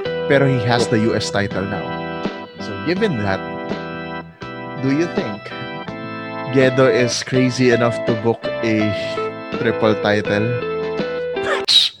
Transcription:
0.05 fingered electric bass E2, tonewheel organ G3 B3 E4, electric slide guitar B4, kick, closed hi-hat
0.78 fingered electric bass E2, kick, snare, closed hi-hat
1.50 fingered electric bass E2, tonewheel organ G3 B3 E4, kick, closed hi-hat
1.87 fingered electric bass E2
2.23 snare, closed hi-hat
2.58 fingered electric bass G2, tonewheel organ G3 B3 E4
2.95 fingered electric bass E2, tonewheel organ G3 B3 E4, kick, closed hi-hat
3.69 fingered electric bass E2, kick, snare, closed hi-hat
4.41 fingered electric bass B1, tonewheel organ G3 B3 E4, kick, closed hi-hat
4.78 tonewheel organ D5
5.15 tonewheel organ E5, snare, closed hi-hat
5.50 tonewheel organ G3 B3 E4 G5
5.87 fingered electric bass A1, tonewheel organ A3 C4 E4, kick, closed hi-hat
6.61 fingered electric bass A1, electric slide guitar E5, kick, snare, closed hi-hat
6.99 electric slide guitar D5
7.33 fingered electric bass A1, tonewheel organ A3 C4 E4, electric slide guitar D5, kick, closed hi-hat
7.70 fingered electric bass A1, electric slide guitar E5
8.07 electric slide guitar D5, snare, closed hi-hat
8.42 fingered electric bass C2, tonewheel organ A3 C4 E4, electric slide guitar D5
8.78 fingered electric bass A1, tonewheel organ A3 C4 E4, electric slide guitar E5, kick, closed hi-hat
9.17 electric slide guitar A4
9.52 fingered electric bass A1, electric slide guitar B4, kick, snare, closed hi-hat
10.09 electric slide guitar A4
10.24 fingered electric bass E2, tonewheel organ A3 C4 E4, electric slide guitar B4, kick, closed hi-hat
10.62 electric slide guitar A4
10.82 snare
10.97 electric slide guitar B4, snare, closed hi-hat
11.33 tonewheel organ A3 C4 E4, electric slide guitar G4

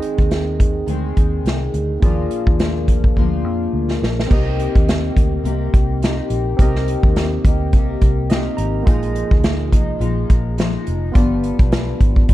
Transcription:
Already playing: steel-string acoustic guitar D#3 G#3 C4 G#4, tine electric piano C4 D#4 G#4 D#5
0.02 closed hi-hat
0.18 fingered electric bass D#2, kick, closed hi-hat
0.31 snare, closed hi-hat
0.60 kick, closed hi-hat
0.86 fingered electric bass D2, steel-string acoustic guitar D#3 G#3 C4 G#4, closed hi-hat
1.17 fingered electric bass D#2, kick, closed hi-hat
1.44 fingered electric bass C2, snare, closed hi-hat
1.74 fingered electric bass D2, closed hi-hat
2.00 fingered electric bass D#2, steel-string acoustic guitar A#2, tine electric piano A#3 F4 G#4, kick, closed hi-hat
2.04 steel-string acoustic guitar F3 A#3 D4 F4, tine electric piano D5
2.31 closed hi-hat
2.47 fingered electric bass D#2, kick
2.59 snare, closed hi-hat
2.88 kick, closed hi-hat
3.04 kick
3.16 fingered electric bass D2, steel-string acoustic guitar A#2 F3 A#3 D4 F4, kick
3.44 fingered electric bass F2
3.73 fingered electric bass D2
3.90 snare
4.02 fingered electric bass A#1, snare
4.20 snare
4.27 fingered electric bass C2, steel-string acoustic guitar C3, tine electric piano C4 G4 A#4, kick, crash
4.32 steel-string acoustic guitar A#3 D#4 G4, tine electric piano D#5
4.60 closed hi-hat
4.75 fingered electric bass D#2, kick, closed hi-hat
4.89 snare, closed hi-hat
5.16 fingered electric bass D2, kick, closed hi-hat
5.44 fingered electric bass C2, steel-string acoustic guitar C3 A#3 D#4 G4, closed hi-hat
5.74 fingered electric bass C2, kick, closed hi-hat
6.02 steel-string acoustic guitar C3 A#3 D#4 G4, snare, closed hi-hat
6.30 fingered electric bass A#1, closed hi-hat
6.57 fingered electric bass C2, steel-string acoustic guitar C3, tine electric piano C4 G4 A#4, kick, closed hi-hat
6.61 steel-string acoustic guitar A#3 D#4 G4, tine electric piano D#5
6.76 snare
6.88 closed hi-hat
7.03 fingered electric bass D#2, kick
7.16 snare, closed hi-hat
7.45 fingered electric bass D2, steel-string acoustic guitar A#3 D#4 G4, kick, closed hi-hat
7.73 fingered electric bass C2, steel-string acoustic guitar C3 A#3 D#4 G4, kick, closed hi-hat
8.01 fingered electric bass C2, kick, closed hi-hat
8.30 steel-string acoustic guitar C3 A#3 D#4 G4, tine electric piano D#5, snare, closed hi-hat
8.57 fingered electric bass G#1, tine electric piano A#5, closed hi-hat
8.83 fingered electric bass A#1, tine electric piano A#3 F4 G#4, kick
8.87 steel-string acoustic guitar A#2 F3 G#3 D#4, tine electric piano D#5, closed hi-hat
9.03 closed hi-hat
9.15 closed hi-hat
9.31 fingered electric bass D2, kick
9.44 snare, closed hi-hat
9.72 fingered electric bass C2, steel-string acoustic guitar F3 G#3 D#4, kick, closed hi-hat
9.99 fingered electric bass A#1, steel-string acoustic guitar A#2 F3 G#3 D#4, closed hi-hat
10.30 fingered electric bass A#1, kick, closed hi-hat
10.57 steel-string acoustic guitar A#2 F3 G#3 D#4, snare, closed hi-hat
10.87 fingered electric bass F1, closed hi-hat
11.12 fingered electric bass G1, steel-string acoustic guitar G2 F3, tine electric piano B3 F4 G4, kick, closed hi-hat
11.16 steel-string acoustic guitar B3 D4, tine electric piano D5
11.44 closed hi-hat
11.59 fingered electric bass B1, kick, closed hi-hat
11.72 snare, closed hi-hat
12.00 fingered electric bass G#1, kick, closed hi-hat
12.16 kick
12.28 fingered electric bass G1, steel-string acoustic guitar G2 F3 B3 D4, kick, closed hi-hat

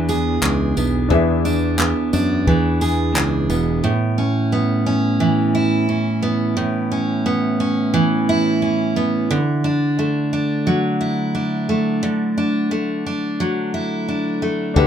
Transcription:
Already playing: fingered electric bass E2, steel-string acoustic guitar E2 E3 B3 D4, grand piano D4 E4 G#4 B4 E5
0.09 steel-string acoustic guitar G#4, tambourine
0.42 fingered electric bass C#2, steel-string acoustic guitar D4, clap
0.77 fingered electric bass B1, steel-string acoustic guitar B3, tambourine
1.09 steel-string acoustic guitar E2, fingered electric bass E2, grand piano D4 E4 G#4 B4, kick
1.13 grand piano E5
1.45 steel-string acoustic guitar D4, tambourine
1.79 steel-string acoustic guitar B3, clap
2.13 fingered electric bass F#2, steel-string acoustic guitar D4, tambourine
2.47 fingered electric bass E2, steel-string acoustic guitar E3, kick
2.81 steel-string acoustic guitar G#4, tambourine
3.16 fingered electric bass C#2, steel-string acoustic guitar D4, clap
3.49 fingered electric bass E1, steel-string acoustic guitar B3, tambourine
3.84 steel-string acoustic guitar A2
4.18 steel-string acoustic guitar C#4
4.52 steel-string acoustic guitar B3
4.86 steel-string acoustic guitar C#4
5.20 steel-string acoustic guitar E3
5.55 steel-string acoustic guitar E4
5.89 steel-string acoustic guitar C#4
6.22 steel-string acoustic guitar B3
6.57 steel-string acoustic guitar A2
6.92 steel-string acoustic guitar C#4
7.26 steel-string acoustic guitar B3
7.60 steel-string acoustic guitar C#4
7.94 steel-string acoustic guitar E3
8.29 steel-string acoustic guitar E4
8.62 steel-string acoustic guitar C#4
8.96 steel-string acoustic guitar B3
9.31 steel-string acoustic guitar D3
9.64 steel-string acoustic guitar D4
9.99 steel-string acoustic guitar A3
10.33 steel-string acoustic guitar D4
10.67 steel-string acoustic guitar F#3
11.01 steel-string acoustic guitar E4
11.35 steel-string acoustic guitar D4
11.69 steel-string acoustic guitar A3
12.03 steel-string acoustic guitar D3
12.38 steel-string acoustic guitar D4
12.71 steel-string acoustic guitar A3
13.06 steel-string acoustic guitar D4
13.40 steel-string acoustic guitar F#3
13.74 steel-string acoustic guitar E4
14.08 steel-string acoustic guitar D4
14.42 steel-string acoustic guitar A3
14.74 fingered electric bass D2, steel-string acoustic guitar D3, grand piano D4 G4 B4, kick

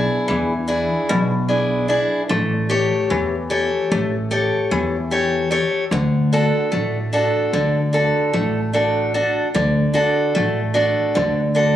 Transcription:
Already playing: steel-string acoustic guitar B2 D4 E4 G#4
0.28 upright bass E2, steel-string acoustic guitar E3
0.68 steel-string acoustic guitar D4 E4 G#4
1.09 upright bass B1, steel-string acoustic guitar B2
1.48 steel-string acoustic guitar D4 E4 G#4
1.88 steel-string acoustic guitar D4 E4 G#4
2.29 upright bass A1, steel-string acoustic guitar A3
2.70 steel-string acoustic guitar G4 A4 C#5
3.10 upright bass E2, steel-string acoustic guitar E3
3.50 steel-string acoustic guitar G4 A4 C#5
3.92 upright bass A1, steel-string acoustic guitar A3
4.31 steel-string acoustic guitar G4 A4 C#5
4.71 upright bass E2, steel-string acoustic guitar E3
5.11 steel-string acoustic guitar G4 A4 C#5
5.51 steel-string acoustic guitar G4 A4 C#5
5.91 upright bass D2, steel-string acoustic guitar D3
6.33 steel-string acoustic guitar D4 F#4 A4
6.72 upright bass A1, steel-string acoustic guitar A3
7.13 steel-string acoustic guitar D4 F#4 A4
7.53 upright bass D2, steel-string acoustic guitar D3
7.93 steel-string acoustic guitar D4 F#4 A4
8.33 upright bass A1, steel-string acoustic guitar A3
8.73 steel-string acoustic guitar D4 F#4 A4
9.14 steel-string acoustic guitar D4 F#4 A4
9.55 upright bass D2, steel-string acoustic guitar D3
9.94 steel-string acoustic guitar D4 F#4 A4
10.35 upright bass A1, steel-string acoustic guitar A3
10.74 steel-string acoustic guitar D4 F#4 A4
11.15 upright bass D2, steel-string acoustic guitar D3
11.55 steel-string acoustic guitar D4 F#4 A4

